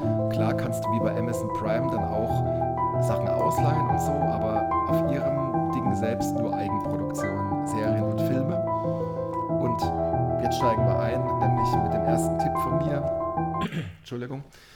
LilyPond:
<<
  \new Staff \with { instrumentName = "Grand piano" } { \time 3/4 \key a \dorian \tempo 4 = 93 << { r4 r16 b''8 r4 r16 | r4 r16 b''8 r4 r16 | r4 r16 c'''8 r4 r16 | r4 r16 b''8 r16 <d''' g''' b'''>4 |
r4 r16 b''8 r4 r16 | r4 r16 b''8 r4 r16 | r4 r16 c'''8 r4 r16 | } \\ { e''16 c''16 e''16 c''16 e''8 c''16 b'16 c''16 b''16 e''16 b''16 | g''16 e''16 g''16 e''16 g''8 e''16 d''16 e''16 b''16 g''16 b''16 | g''16 e''16 g''16 e''16 g''8 e''16 d''16 e''16 c'''16 g''16 c'''16 | g''16 d''16 g''16 d''16 g''8 d''16 c''16 d''16 b''16 g''16 b''16 |
e''16 c''16 e''16 c''16 e''8 c''16 b'16 c''16 b''16 e''16 b''16 | g''16 e''16 g''16 e''16 g''8 e''16 d''16 e''16 b''16 g''16 b''16 | g''16 e''16 g''16 e''16 g''8 e''16 d''16 e''16 c'''16 g''16 c'''16 | } >> }
  \new Staff \with { instrumentName = "Grand piano" } { \clef bass \time 3/4 \key a \dorian a,8 e4 e4 e8 | e,8 b,4 b,4 b,8 | e,8 e4 e4 e8 | g,8 d4 d4 d8 |
a,8 e4 e4 e8 | e,8 b,4 b,4 b,8 | e,8 e4 e4 e8 | }
>>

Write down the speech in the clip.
Klar kannst du wie bei Amazon Prime dann auch Sachen ausleihen und so, aber auf ihrem Ding selbst nur Eigenproduktion, Serien und Filme. Und jetzt steigen wir ein, nämlich mit dem ersten Tipp von mir. Entschuldigung.